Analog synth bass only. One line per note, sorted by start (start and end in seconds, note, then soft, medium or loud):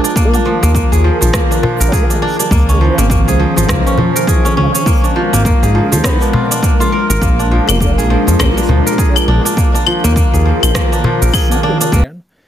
0.63 0.81 D#2 medium
0.92 1.10 D#2 medium
1.22 1.30 A#1 medium
1.80 1.88 A#1 medium
2.51 2.89 C#2 loud
2.98 3.29 G#1 medium
3.27 3.45 C#2 medium
3.57 3.65 G#1 medium
3.69 3.80 C#2 loud
3.98 4.10 F2 medium
4.57 4.69 C#2 medium
5.33 5.51 G#1 medium
5.63 5.81 G#1 loud
5.92 6.00 D#2 medium
7.10 7.18 G#1 medium
7.22 7.59 A#1 loud
7.68 7.99 F1 medium
7.98 8.16 A#1 medium
8.27 8.35 F2 medium
8.39 8.51 A#1 loud
8.69 8.80 D2 medium
9.28 9.39 A#1 medium
10.04 10.22 D#2 medium
10.33 10.51 D#2 loud
10.63 10.71 A#1 medium
11.22 11.30 A#1 medium
11.92 12.04 C#2 medium